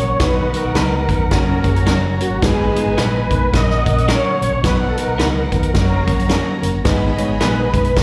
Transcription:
Already playing: F#3 A#3 C#4 A#4 C#5 F#5
0.10 A#1
0.19 B1 D#3 F#3 B3 D#4 F#4 B4 F#5, kick, snare, closed hi-hat
0.23 B4
0.54 F#3 B3 D#4 A#4 B4, closed hi-hat
0.64 B1
0.75 C#2 F#3 B3 D#4 F#4 B4, snare, closed hi-hat
1.09 D#2 F#3 B3 D#4 B4, kick, closed hi-hat
1.20 D#4 B4
1.31 F#1 F#3 A#3 C#4 F4 F#4 A#4 C#5 A#5, kick, snare, closed hi-hat
1.48 C#4 A#4
1.64 F#2 F#3 A#3 C#4 G#4 A#4, kick, closed hi-hat
1.76 A#3 F#4, closed hi-hat
1.86 F#1 F#3 A#3 C#4 F#4 A#4, snare, closed hi-hat
2.21 F#3 A#3 C#4 F#4 A#4, closed hi-hat
2.30 G#1
2.40 G#1 G#3 B3 D#4 G#4 B4 G#5, kick, snare, closed hi-hat
2.76 G#3 B3 D#4 F4, closed hi-hat
2.86 G#1
2.97 A#1 G#3 B3 D#4 G#4 B4, snare, closed hi-hat
3.30 B1 G#3 B3 D#4 A#4, kick, closed hi-hat
3.51 A#1 F#3 A#3 C#4 A#4 F#5, kick, snare, closed hi-hat
3.55 D#5
3.70 snare
3.85 A#2 F#3 A#3 C#4 A#4, kick, closed hi-hat
3.98 closed hi-hat
4.08 F#3 A#3 C#4 F#4 A#4 C#5, snare, closed hi-hat
4.41 A#1 F#3 A#3 C#4 C#5, closed hi-hat
4.52 A#1
4.63 B1 F#3 B3 D#4 B4 F#5, kick, snare, closed hi-hat
4.89 A4
4.96 F#3 B3 D#4 A#4 B4, closed hi-hat
5.07 B1
5.18 C#2 F#3 B3 D#4 F#4 A#4 B4, snare, closed hi-hat
5.52 D#2 F#3 B3 D#4 B4, kick, closed hi-hat
5.63 closed hi-hat
5.74 F#1 F#3 A#3 C#4 F#4 A#4 C#5 A#5, kick, snare, closed hi-hat
6.07 F#2 F#3 A#3 C#4 A#4, kick, closed hi-hat
6.19 closed hi-hat
6.28 F#3 A#3 C#4 F#4 A#4, snare, closed hi-hat
6.62 F#1 F#3 A#3 C#4 A#4, closed hi-hat
6.74 G1
6.84 G#1 G#3 B3 D#4 G#4 B4 D#5 B5, kick, snare, closed hi-hat
7.18 G#3 B3 D#4 C#5, closed hi-hat
7.29 G#1
7.40 A#1 G#3 B3 D#4 G#4 A#4 B4, snare, closed hi-hat
7.46 B4
7.73 B1 G#3 B3 D#4 B4, kick, closed hi-hat
7.85 closed hi-hat
7.95 A#1 F#3 A#3 C#4 F#4 A#4 F5 C#6, kick, snare, closed hi-hat
8.00 D#5

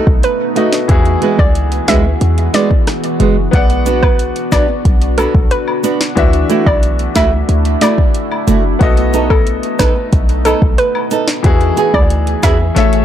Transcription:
Already playing: A3 B3 D#4 F#4 A4 D#5
0.07 B1, kick
0.23 B4, closed hi-hat
0.55 A3 B3 D#4 F#4 A4 D#5, closed hi-hat
0.73 snare
0.88 E2 E3 E4 F#4 G#4, kick, closed hi-hat
1.05 closed hi-hat
1.22 G#3 B3 F#4, closed hi-hat
1.39 C#2 D5, kick
1.55 closed hi-hat
1.72 closed hi-hat
1.88 D2 G#3 B3 F#4 E5, kick, snare, closed hi-hat
2.04 muted nylon-string guitar stroke
2.21 E2, closed hi-hat
2.38 closed hi-hat
2.53 G#3 B3 F#4 D5, snare, closed hi-hat
2.71 kick
2.87 cross-stick, snare, closed hi-hat
3.04 closed hi-hat
3.20 F#1 G#3 B3 F#4, closed hi-hat
3.51 B1 B3 D4 B4 D5 F#5, kick, closed hi-hat
3.70 closed hi-hat
3.85 B3 D4 F#4, closed hi-hat, cabasa
4.03 B4, kick, high woodblock
4.19 closed hi-hat
4.36 closed hi-hat
4.52 A1 B3 D4 F#4 D5, kick, snare, closed hi-hat, cabasa, high woodblock
4.68 muted nylon-string guitar stroke
4.85 B1, kick, closed hi-hat
5.02 closed hi-hat
5.17 B3 D4 F#4 A4, closed hi-hat, cabasa, high woodblock
5.35 B1, kick
5.51 B4, closed hi-hat
5.68 high woodblock
5.83 B3 D4 F#4, closed hi-hat, cabasa
6.01 snare
6.15 D2 E3 A3 D4 E4 F#4 E5, kick, closed hi-hat
6.33 closed hi-hat
6.49 A3 E4 F#4, closed hi-hat, cabasa
6.66 B1 D5, kick, high woodblock
6.83 closed hi-hat
6.99 closed hi-hat
7.15 C#2 A3 E4 F#4 E5, kick, snare, closed hi-hat, cabasa, high woodblock
7.32 muted nylon-string guitar stroke
7.49 D2, closed hi-hat
7.65 closed hi-hat
7.81 A3 E4 F#4 D5, snare, closed hi-hat, cabasa, high woodblock
7.98 kick
8.15 closed hi-hat
8.32 high woodblock
8.47 F#1 A3 E4 F#4, closed hi-hat, cabasa
8.79 B1 B3 D#4 F#4 A4 D#5, kick, closed hi-hat
8.97 closed hi-hat
9.13 B3 D#4 A4, closed hi-hat, cabasa
9.30 A4, kick, high woodblock
9.47 closed hi-hat
9.63 closed hi-hat
9.79 A1 B3 D#4 A4 B4, kick, snare, closed hi-hat, cabasa, high woodblock
9.96 muted nylon-string guitar stroke
10.13 B1, kick, closed hi-hat
10.29 closed hi-hat
10.45 B3 D#4 A4, closed hi-hat, cabasa, high woodblock
10.62 B1, kick
10.78 B4, closed hi-hat
10.95 high woodblock
11.11 B3 D#4 A4, closed hi-hat, cabasa
11.28 snare
11.43 E2 E3 E4 F#4 G#4, kick, closed hi-hat
11.61 closed hi-hat
11.77 B3 F#4 G#4, closed hi-hat, cabasa
11.94 D2 D5, kick, high woodblock
12.10 closed hi-hat
12.27 closed hi-hat
12.43 E2 B3 F#4 G#4 E5, kick, snare, closed hi-hat, cabasa, high woodblock
12.59 muted nylon-string guitar stroke
12.75 A1 A3 A4 C#5 E5, snare, closed hi-hat
12.93 closed hi-hat

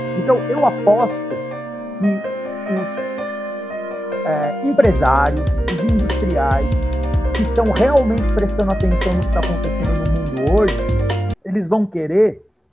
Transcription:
Already playing: C3 A#3 D#4 C5
0.37 D5
0.58 C5
0.78 A#4
0.99 C5
1.09 D5
1.30 C5
1.51 G#3 C4 F4 D5
2.03 D#5
2.24 C5
2.45 D5
2.66 D#5
2.76 D5
2.97 C5
3.18 G3 A#4 D5
3.70 D#5
3.91 D5
4.12 C5
4.33 D5
4.43 F5
4.80 A#3 C4
4.85 C2 C3 A#3 D#4 C5, kick, closed hi-hat
4.89 G4
4.95 closed hi-hat
5.05 closed hi-hat
5.16 closed hi-hat
5.26 closed hi-hat
5.37 D5, closed hi-hat
5.47 C2, kick, closed hi-hat
5.58 A#4
5.68 snare, closed hi-hat
5.78 C5, closed hi-hat
5.89 C2, kick, closed hi-hat
5.99 D5, closed hi-hat
6.09 C5, snare, closed hi-hat
6.20 closed hi-hat
6.30 A#4, closed hi-hat
6.51 C2 C5, kick, closed hi-hat
6.62 closed hi-hat
6.72 C2, kick, closed hi-hat
6.82 closed hi-hat
6.93 closed hi-hat
7.03 D5, closed hi-hat
7.14 C2, kick, closed hi-hat
7.24 C5
7.35 snare, closed hi-hat
7.45 A#4, closed hi-hat
7.56 closed hi-hat
7.66 C5, closed hi-hat
7.75 A#3 C4 D#4 D5, snare, closed hi-hat
7.79 G4
7.87 closed hi-hat
7.97 C5, closed hi-hat
8.14 G#3 C4
8.18 G#1 G#3 C4 D#4 F4 D5, kick, closed hi-hat
8.23 F4
8.29 closed hi-hat
8.39 closed hi-hat
8.49 closed hi-hat
8.60 closed hi-hat
8.70 D#5, closed hi-hat
8.80 G#1, kick, closed hi-hat
8.91 C5
9.01 snare, closed hi-hat
9.12 D#2 D5, closed hi-hat
9.22 G#1, kick, closed hi-hat
9.33 D#5, closed hi-hat
9.43 D5, snare, closed hi-hat
9.54 closed hi-hat
9.64 C5, closed hi-hat
9.79 G3 A#3
9.85 G1 G3 D4 A#4 D5, kick, closed hi-hat
9.89 F4
9.95 closed hi-hat
10.05 G1, kick, closed hi-hat
10.16 closed hi-hat
10.26 closed hi-hat
10.37 D#5, closed hi-hat
10.47 G1, kick, closed hi-hat, open hi-hat
10.58 D5, closed hi-hat
10.68 snare, closed hi-hat
10.78 C5, closed hi-hat
10.89 G2, kick, closed hi-hat
10.99 D5, closed hi-hat
11.09 F5, snare, closed hi-hat
11.20 closed hi-hat
11.28 D2 G3 A#3, closed hi-hat

